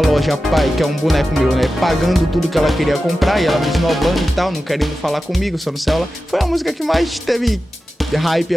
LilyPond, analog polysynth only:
\new Staff \with { instrumentName = "Analog polysynth" } { \time 4/4 \key des \major \tempo 4 = 113 << { r1 | r4 <bes' ees''>16 <des'' ges''>16 <c'' f''>16 <bes' ees''>8 r4. r16 | r1 | r1 | } \\ { <c' ees' ges' aes' ees''>8 r16 <c' ees' ges' aes' ees''>8. r8 <des' ees' ges' bes' ees''>16 r16 <des' ees' ges' bes' ees''>8 r16 <des' ees' ges' bes' ees''>16 <des' f' ges' bes' ees''>8~ | <des' f' ges' bes' ees''>8 r16 <des' f' ges' bes' ces'' c''>8. r8 <des' f' aes' c'' f''>16 r16 <des' f' aes' c'' f''>8 r16 <des' f' aes' c'' aes''>8 r16 | r1 | r1 | } >> }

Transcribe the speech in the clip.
loja, pai, que é um boneco meu, né? Pagando tudo que ela queria comprar e ela me esnobando e tal, não querendo falar comigo, só no celular. Foi a música que mais teve hype